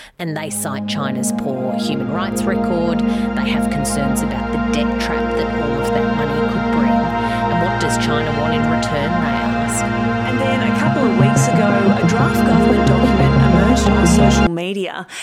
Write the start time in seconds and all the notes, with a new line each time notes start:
0.20 A#1 G#3 C4 C5
0.79 A#3
1.34 F5
1.72 A#4
10.86 C#2 C#3
11.03 C4
11.20 C#3
11.36 C#3
11.53 F3
11.70 C4
11.86 G#3
12.03 F3
12.20 C#3
12.28 G#4
12.53 F3
12.70 C4
12.86 C#3
13.03 C4
13.20 C#3
13.36 C#3
13.53 F3
13.70 C4
13.86 G#3
14.03 F3
14.20 C#3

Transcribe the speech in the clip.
and they cite China's poor human rights record. They have concerns about the debt trap that all of that money could bring. And what does China want in return, they ask? And then a couple of weeks ago, a draft government document emerged on social media